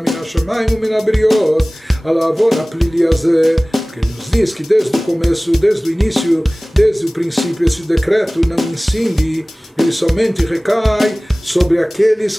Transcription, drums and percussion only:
0.07 snare, closed hi-hat
0.22 closed hi-hat
0.37 kick, closed hi-hat
0.54 closed hi-hat
0.68 kick, closed hi-hat
0.84 closed hi-hat
0.99 closed hi-hat
1.14 kick, closed hi-hat
1.30 snare, closed hi-hat
1.46 closed hi-hat
1.60 kick, open hi-hat
1.76 closed hi-hat
1.90 kick, closed hi-hat
2.21 closed hi-hat
2.37 snare, closed hi-hat
2.51 snare, closed hi-hat
2.67 closed hi-hat
2.81 kick, closed hi-hat
2.97 closed hi-hat
3.12 kick, closed hi-hat
3.43 snare, closed hi-hat
3.58 kick, closed hi-hat
3.74 snare, closed hi-hat
3.89 closed hi-hat
4.03 kick, open hi-hat
4.19 snare
4.33 kick, closed hi-hat
4.49 closed hi-hat
4.64 closed hi-hat
4.79 snare, closed hi-hat
4.93 snare, closed hi-hat
5.09 closed hi-hat
5.24 kick, closed hi-hat
5.39 closed hi-hat
5.54 kick, closed hi-hat
5.71 closed hi-hat
5.85 closed hi-hat
6.01 kick, closed hi-hat
6.16 snare, closed hi-hat
6.31 closed hi-hat
6.46 kick, open hi-hat
6.61 snare, closed hi-hat
6.76 kick, closed hi-hat
7.07 closed hi-hat
7.22 closed hi-hat
7.37 snare, closed hi-hat
7.53 closed hi-hat
7.67 kick, closed hi-hat
7.83 closed hi-hat
7.97 kick, closed hi-hat
8.27 snare, closed hi-hat
8.43 kick, closed hi-hat
8.58 snare, closed hi-hat
8.74 closed hi-hat
8.88 kick, open hi-hat
9.04 snare
9.18 kick, closed hi-hat
9.34 closed hi-hat
9.48 closed hi-hat
9.64 closed hi-hat
9.79 snare, closed hi-hat
9.95 closed hi-hat
10.08 kick, closed hi-hat
10.24 closed hi-hat
10.38 kick, closed hi-hat
10.55 closed hi-hat
10.70 closed hi-hat
10.85 kick, closed hi-hat
11.00 snare, closed hi-hat
11.16 closed hi-hat
11.30 kick, open hi-hat
11.46 closed hi-hat
11.60 kick, closed hi-hat
11.91 closed hi-hat

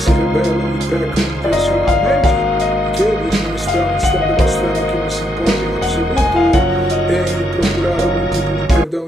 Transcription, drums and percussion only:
0.08 kick, closed hi-hat
0.44 closed hi-hat
0.81 closed hi-hat
1.16 snare, closed hi-hat
1.53 closed hi-hat
1.88 kick, closed hi-hat
2.24 kick, closed hi-hat
2.60 closed hi-hat
2.96 closed hi-hat
3.32 snare, closed hi-hat
3.68 closed hi-hat
4.03 kick, closed hi-hat
4.39 kick, closed hi-hat
4.75 closed hi-hat
5.11 closed hi-hat
5.46 snare, closed hi-hat
5.82 closed hi-hat
6.18 kick, closed hi-hat
6.53 kick, closed hi-hat
6.90 closed hi-hat
7.27 closed hi-hat
7.63 snare, closed hi-hat
7.99 closed hi-hat
8.34 closed hi-hat
8.70 kick, closed hi-hat

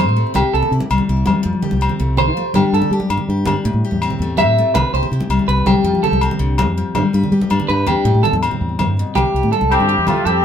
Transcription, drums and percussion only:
0.09 low conga
0.27 low conga
0.35 high conga, low conga, low agogo
0.63 low conga
0.72 low conga
0.80 high conga, low conga
0.90 low conga, low agogo
0.98 low conga
1.17 low conga
1.26 high conga, low conga, low agogo
1.44 low conga
1.53 low conga
1.62 low conga
1.71 high conga
1.82 low agogo
1.89 low conga
1.99 low conga
2.17 low conga, low agogo
2.54 high conga, low conga, low agogo
2.82 low conga
2.91 low conga
3.00 high conga, low conga
3.09 low conga, low agogo
3.18 low conga
3.37 low conga
3.46 high conga, low conga, low agogo
3.64 low conga
3.73 low conga
3.91 high conga
4.02 low agogo
4.10 low conga
4.19 low conga
4.37 high conga, low conga, low agogo
4.75 high conga, low conga, low agogo
5.03 low conga
5.11 low conga
5.20 high conga, low conga
5.30 low conga, low agogo
5.39 low conga
5.58 low conga
5.66 high conga, low conga, low agogo
5.86 low conga
5.95 low conga
6.04 low conga
6.13 high conga
6.21 low agogo
6.31 low conga
6.42 low conga
6.58 high conga, low conga, low agogo
6.95 high conga, low conga, low agogo
7.13 low conga
7.23 low conga
7.42 high conga, low conga
7.51 low agogo
7.60 low conga
7.69 low conga
7.78 low conga
7.87 low conga, low agogo
8.15 low conga
8.24 low conga
8.33 high conga
8.42 low conga, low agogo
8.51 low conga
8.69 low conga
8.79 high conga, low conga, low agogo
8.97 low conga
9.07 low conga
9.15 high conga, low conga, low agogo
9.25 low conga
9.43 low conga
9.53 low conga
9.61 high conga
9.71 low agogo
9.80 low conga
9.98 low conga
10.07 high conga, low conga, low agogo
10.16 low conga

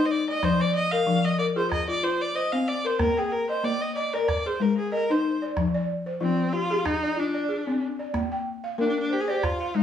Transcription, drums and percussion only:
0.28 calabash click
0.43 calabash thump, calabash click
1.72 calabash thump, calabash click
2.85 calabash click
2.99 calabash thump, calabash click
3.17 calabash click
3.64 calabash click
3.96 calabash click
4.29 calabash thump, calabash click
5.11 calabash click
5.57 calabash thump, calabash click
6.86 calabash thump, calabash click
8.00 calabash click
8.14 calabash thump, calabash click
9.43 calabash thump, calabash click

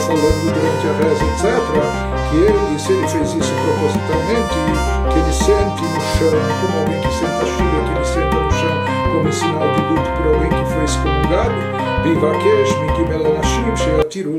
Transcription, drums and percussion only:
0.10 high conga, low agogo, claves
0.29 high conga
0.47 high conga
0.65 high conga, low agogo, claves
0.84 high conga
1.02 high conga, low agogo
1.20 high conga, low conga, low agogo, claves
1.39 high conga
1.57 high conga, low agogo
1.75 high conga, low timbale, low agogo, claves
2.12 high conga
2.30 high conga
2.48 high conga, low agogo, claves
2.67 high conga
2.85 high conga, low agogo
3.03 high conga, low agogo, claves
3.21 high conga, low timbale
3.39 high conga
3.58 high conga, low agogo, claves
3.76 high conga
3.94 high conga, low agogo
4.13 high conga, low conga, low agogo, claves
4.31 high conga
4.49 high conga, low agogo
4.67 high conga, low timbale, low agogo, claves
5.04 high conga
5.22 high conga
5.40 high conga, low agogo, claves
5.59 high conga
5.77 high conga, low agogo
5.95 high conga, low agogo, claves
6.14 high conga
6.32 high conga
6.50 high conga, low agogo, claves
6.68 high conga
6.86 high conga, low agogo
7.04 high conga, low conga, low agogo, claves
7.23 high conga, high timbale
7.41 high conga, low timbale, low agogo
7.59 high conga, low timbale, low agogo, claves
7.77 low timbale
7.95 high conga
8.14 high conga
8.32 high conga, low agogo, claves
8.50 high conga
8.68 high conga, low agogo
8.86 high conga, low agogo, claves
9.05 high conga, low timbale
9.23 high conga
9.41 high conga, low agogo, claves
9.60 high conga
9.78 high conga, low agogo
9.96 high conga, low conga, low agogo, claves
10.14 high conga
10.33 high conga, low agogo
10.51 high conga, low agogo, claves
10.69 high conga
10.88 high conga
11.06 high conga
11.24 high conga, low agogo, claves
11.42 high conga
11.60 high conga, low agogo
11.78 high conga, low agogo, claves
11.97 high conga
12.15 high conga
12.33 high conga, low agogo, claves
12.52 high conga
12.70 high conga, low agogo
12.88 high conga, low conga, low agogo, claves
13.06 high conga, low conga
13.25 high conga, low agogo
13.43 high conga, low agogo, claves
13.80 high conga
13.98 high conga

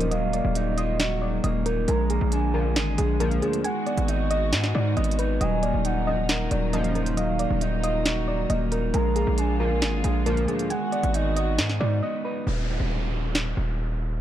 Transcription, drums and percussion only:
0.00 closed hi-hat
0.11 closed hi-hat
0.33 closed hi-hat
0.55 closed hi-hat
0.78 closed hi-hat
1.00 snare, closed hi-hat
1.44 closed hi-hat
1.66 closed hi-hat
1.88 closed hi-hat
2.10 closed hi-hat
2.32 closed hi-hat
2.76 snare, closed hi-hat
2.98 closed hi-hat
3.20 closed hi-hat
3.31 closed hi-hat
3.42 closed hi-hat
3.53 closed hi-hat
3.64 closed hi-hat
3.87 closed hi-hat
3.98 closed hi-hat
4.08 closed hi-hat
4.31 closed hi-hat
4.53 snare, closed hi-hat
4.64 snare
4.97 closed hi-hat
5.04 closed hi-hat
5.11 closed hi-hat
5.19 closed hi-hat
5.41 closed hi-hat
5.63 closed hi-hat
5.85 closed hi-hat
6.29 snare, closed hi-hat
6.51 closed hi-hat
6.73 closed hi-hat
6.84 closed hi-hat
6.95 closed hi-hat
7.06 closed hi-hat
7.17 closed hi-hat
7.39 closed hi-hat
7.61 closed hi-hat
7.84 closed hi-hat
8.06 snare, closed hi-hat
8.50 closed hi-hat
8.72 closed hi-hat
8.94 closed hi-hat
9.16 closed hi-hat
9.38 closed hi-hat
9.82 snare, closed hi-hat
10.04 closed hi-hat
10.26 closed hi-hat
10.37 closed hi-hat
10.48 closed hi-hat
10.59 closed hi-hat
10.70 closed hi-hat
10.92 closed hi-hat
11.03 closed hi-hat
11.14 closed hi-hat
11.36 closed hi-hat
11.58 snare, closed hi-hat
11.69 snare
13.35 snare

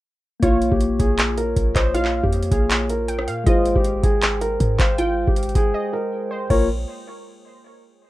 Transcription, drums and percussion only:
0.43 kick, closed hi-hat
0.62 closed hi-hat
0.72 kick
0.81 closed hi-hat
1.00 kick, closed hi-hat
1.19 clap, closed hi-hat
1.38 closed hi-hat
1.56 kick, closed hi-hat
1.76 kick, clap, closed hi-hat
1.95 closed hi-hat
2.05 clap
2.24 kick
2.33 closed hi-hat
2.43 closed hi-hat
2.52 kick, closed hi-hat
2.71 clap, closed hi-hat
2.90 closed hi-hat
3.08 closed hi-hat
3.19 cross-stick
3.28 closed hi-hat
3.47 kick, closed hi-hat
3.66 closed hi-hat
3.76 kick
3.84 closed hi-hat
4.03 kick, closed hi-hat
4.22 clap, closed hi-hat
4.41 closed hi-hat
4.60 kick, closed hi-hat
4.79 kick, clap, closed hi-hat
4.98 closed hi-hat
5.28 kick
5.36 closed hi-hat
5.43 closed hi-hat
5.49 closed hi-hat
5.55 kick, closed hi-hat
6.50 kick, crash

